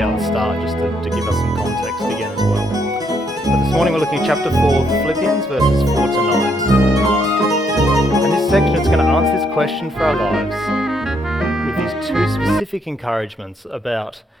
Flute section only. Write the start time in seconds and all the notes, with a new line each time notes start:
0.10 F#5
0.18 E5
1.10 B5
1.21 C#6
1.29 B5
1.56 A5
1.65 G#5
1.84 B5
2.01 A5
2.11 G#5
2.20 A5
2.36 B5
2.56 G#5
2.74 F#5
3.00 E5
3.08 E5
3.26 G#5
3.36 A5
3.44 G#5
3.71 F#5
3.81 E5
3.97 G#5
4.15 F#5
4.26 E5
4.34 F#5
4.52 G#5
4.69 F#5
4.87 E5
5.15 D#5
5.24 D#5
5.60 C6
5.88 A#5
5.97 G#5
6.14 C6
6.32 A#5
6.42 G#5
6.60 F6
6.69 D#6
6.95 C#6
7.05 C6
7.22 D#6
7.40 C6
7.50 A#5
7.69 G#5
7.77 A#5
7.87 C6
7.94 A#5
8.12 G#5
8.21 A#5
8.30 G#5
8.48 G5
8.76 F5
8.86 G5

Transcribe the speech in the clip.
out the start just to, to give us some context again as well. But this morning we're looking at chapter 4 of Philippians, verses 4 to 9. And this section, is going to answer this question for our lives with these two specific encouragements about